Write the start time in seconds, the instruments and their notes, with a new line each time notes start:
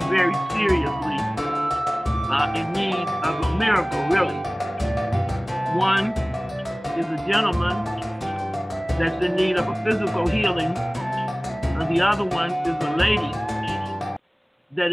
0.00 nylon-string guitar C#3 G3 A3 E4, cavaquinho E4 A4 C#5 G5, flute C#6, pandeiro, maracas, surdo
0.18 cavaquinho A4 C#5 G5, pandeiro, tamborim, maracas
0.34 muted cavaquinho stroke, pandeiro, tamborim, maracas
0.49 nylon-string guitar E3 G3 A3 E4, cavaquinho A4 C#5 G5, pandeiro, maracas, surdo
0.68 nylon-string guitar C#3, cavaquinho E4 A4 C#5 G5, flute B5, pandeiro, maracas, surdo
0.86 pandeiro, tamborim, maracas
1.01 nylon-string guitar G3 A3 E4, cavaquinho E4 A4 C#5 G5, flute A5, pandeiro
1.18 nylon-string guitar A2, cavaquinho A4 C#5 G5, pandeiro, maracas, surdo
1.37 nylon-string guitar D3 A3 C4 F4, cavaquinho D4 A4 C5 F5, flute E6, pandeiro, tamborim, maracas, surdo
1.55 cavaquinho A4 C5 F5, pandeiro, maracas
1.70 muted cavaquinho stroke, pandeiro, tamborim, maracas, surdo
1.86 nylon-string guitar A3 C4 F4, cavaquinho A4 C5 F5, pandeiro, tamborim, maracas
2.05 nylon-string guitar A2, flute D6, pandeiro, maracas, surdo
2.23 nylon-string guitar A3 C4 F4, cavaquinho A4 C5 F5, pandeiro, maracas
2.39 cavaquinho D4 A4 C5 F5, flute G5, pandeiro, tamborim
2.55 cavaquinho A4 C5 F5, pandeiro, maracas, surdo
2.73 nylon-string guitar G2 F3 B3 D4, cavaquinho D4 G4 B4 F5, pandeiro, maracas, surdo
2.91 cavaquinho G4 B4 F5, flute D6, pandeiro, tamborim, maracas
3.07 nylon-string guitar F3 B3 D4, muted cavaquinho stroke, pandeiro, tamborim
3.23 nylon-string guitar D3, cavaquinho G4 B4 F5, pandeiro, maracas, surdo
3.42 nylon-string guitar D3 G3, cavaquinho D4 G4 B4 F5, flute B5, pandeiro, maracas, surdo
3.60 nylon-string guitar F3 B3 D4, flute A5, pandeiro, tamborim, maracas
3.76 cavaquinho D4 G4 B4 F5, flute G5, pandeiro, maracas
3.92 nylon-string guitar D3, cavaquinho G4 B4 F5, pandeiro, maracas, surdo
4.10 nylon-string guitar G2 D3 F3 B3 D4, cavaquinho D4 G4 B4 F5, pandeiro, tamborim, maracas, surdo
4.29 cavaquinho G4 B4 F5, pandeiro, maracas
4.44 nylon-string guitar G2 F3 B3 D4, muted cavaquinho stroke, pandeiro, tamborim, surdo
4.60 cavaquinho G4 B4 F5, pandeiro, tamborim, maracas
4.80 nylon-string guitar A2 D3, flute D5, pandeiro, maracas, surdo
4.97 nylon-string guitar F3 B3 D4, cavaquinho G4 B4 F5, pandeiro, tamborim, maracas
5.12 nylon-string guitar B2, cavaquinho D4 G4 B4 F5, flute F5, surdo, pandeiro
5.29 nylon-string guitar G3 B3 E4, cavaquinho G4 B4 F5, flute G5, pandeiro, maracas, surdo
5.48 nylon-string guitar C3, cavaquinho E4 B4 C5 E5, flute A5, pandeiro, maracas, surdo
5.66 nylon-string guitar G3 B3 E4, cavaquinho B4 C5 E5, pandeiro, maracas
5.81 nylon-string guitar G3 B3 E4, flute G5, muted cavaquinho stroke, pandeiro, tamborim
5.97 flute E5, muted cavaquinho stroke, pandeiro, maracas, surdo
6.16 nylon-string guitar G2 C3 G3 B3 E4, cavaquinho E4 B4 C5 E5, pandeiro, maracas, surdo
6.33 nylon-string guitar G3 E4, cavaquinho B4 C5 E5, pandeiro, tamborim, maracas
6.49 flute D5, pandeiro
6.65 cavaquinho B4 C5 E5, flute E5, pandeiro, maracas, surdo
6.84 nylon-string guitar D3 A3 C4 F4, cavaquinho D4 A4 C5 F5, flute F5, pandeiro, tamborim, maracas, surdo
7.02 cavaquinho A4 C5 F5, pandeiro, maracas
7.17 cavaquinho D4 A4 C5 F5, pandeiro, surdo
7.33 nylon-string guitar D3 A3 C4 F4, cavaquinho A4 C5 F5, pandeiro, tamborim, maracas
7.53 nylon-string guitar A2, flute C6, pandeiro, maracas, surdo
7.70 cavaquinho A4 C5 F5, pandeiro, tamborim, maracas
7.85 nylon-string guitar A3 C4 F4, cavaquinho D4 A4 C5 F5, flute A5, pandeiro, tamborim, maracas, surdo
8.01 nylon-string guitar A2, cavaquinho A4 C5 F5, pandeiro, maracas, surdo
8.20 nylon-string guitar G2 F3 C4 D4, cavaquinho F4 G4 C5 D5, flute G5, pandeiro, maracas, surdo
8.38 nylon-string guitar F3 C4 D4, cavaquinho G4 C5 D5, pandeiro, maracas
8.54 flute F5, muted cavaquinho stroke, pandeiro, tamborim, maracas
8.70 nylon-string guitar F3 C4 D4, flute E5, muted cavaquinho stroke, pandeiro, maracas, surdo
8.89 nylon-string guitar D3 E3, cavaquinho F4 G4 C5 D5, pandeiro, maracas, surdo
9.06 cavaquinho G4 C5 D5, pandeiro, tamborim, maracas
9.22 nylon-string guitar F3 C4 D4, flute D5, pandeiro
9.38 cavaquinho G4 C5 D5, pandeiro, maracas, surdo
9.57 nylon-string guitar A2 F3 C4 D4, cavaquinho D4 A4 D5 F5, flute F5, pandeiro, tamborim, maracas, surdo
9.75 nylon-string guitar F3 C4 D4, cavaquinho A4 D5 F5, pandeiro, maracas
9.91 cavaquinho D4 A4 D5 F5, flute E5, pandeiro, maracas, surdo
10.07 nylon-string guitar A2 F3 C4 D4, cavaquinho A4 D5 F5, pandeiro, tamborim, maracas
10.26 nylon-string guitar A2 C3, flute D5, pandeiro, maracas, surdo
10.43 cavaquinho A4 D5 F5, pandeiro, tamborim, maracas
10.59 nylon-string guitar F3 C4 D4, cavaquinho D4 A4 D5 F5, flute F5, pandeiro, tamborim, maracas
10.76 nylon-string guitar B2, cavaquinho A4 D5 F5, flute G5, pandeiro, maracas, surdo
10.94 nylon-string guitar C3 G3 A#3 E4, cavaquinho E4 A#4 C5 E5, flute B5, pandeiro, maracas, surdo
11.01 flute A5
11.11 nylon-string guitar G3 A#3 E4, cavaquinho A#4 C5 E5, pandeiro, maracas
11.28 muted cavaquinho stroke, pandeiro, tamborim
11.43 nylon-string guitar G3 A#3 E4, flute F#5, muted cavaquinho stroke, pandeiro, maracas, surdo
11.50 flute E5
11.62 nylon-string guitar G2 C#3, cavaquinho E4 A#4 C5 E5, pandeiro, maracas, surdo
11.80 cavaquinho A#4 C5 E5, pandeiro, tamborim, maracas
11.96 nylon-string guitar G3 A#3 E4, flute D5, pandeiro, maracas
12.12 cavaquinho A#4 C5 E5, flute E5, pandeiro, maracas, surdo
12.31 nylon-string guitar D3 A3 C4 F#4, cavaquinho D4 C5 D5 F#5, flute F#5, pandeiro, tamborim, maracas, surdo
12.48 nylon-string guitar A3 C4 F#4, cavaquinho C5 D5 F#5, pandeiro, maracas
12.64 cavaquinho D4 C5 D5 F#5, pandeiro, maracas, surdo
12.80 nylon-string guitar D3 A3 C4 F#4, cavaquinho C5 D5 F#5, pandeiro, tamborim, maracas
12.99 nylon-string guitar A2, flute C6, pandeiro, maracas, surdo
13.16 cavaquinho C5 D5 F#5, pandeiro, tamborim, maracas
13.31 nylon-string guitar A3 C4 F#4, cavaquinho D4 C5 D5 F#5, flute A5, pandeiro, tamborim, maracas
13.48 nylon-string guitar A2, cavaquinho C5 D5 F#5, pandeiro, maracas, surdo
13.67 nylon-string guitar G2 F3 C4 D4, cavaquinho F4 G4 C5 D5, pandeiro, maracas, surdo
13.85 nylon-string guitar F3 C4 D4, cavaquinho G4 C5 D5, pandeiro, maracas
14.01 flute G5, muted cavaquinho stroke, pandeiro, tamborim